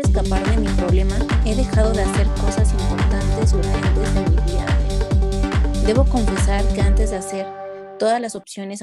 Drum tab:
RD |x---x---x---x---|x---x---x---x---|x---x---x---x---|x---x---x---x---|
HH |xxoxxxoxxxoxxxox|xxoxxxoxxooxxxox|xxoxxxoxxxoxxxox|xxoxxxoxxooxxxox|
TB |xxxxxxxxxxxxxxxx|xxxxxxxxxxxxxxxx|xxxxxxxxxxxxxxxx|xxxxxxxxxxxxxxxx|
CP |----x-x-----x---|----x-------x---|----x-x-----x---|----x-------x---|
SD |-----r-----r----|-r-----r-----r--|---r-----r-----r|-----r-----r----|
BD |o---o---o---o---|o---o---o---o---|o---o---o---o---|o---o---o---o---|

RD |----------------|
HH |----------------|
TB |----------------|
CP |----------------|
SD |----------------|
BD |o---------------|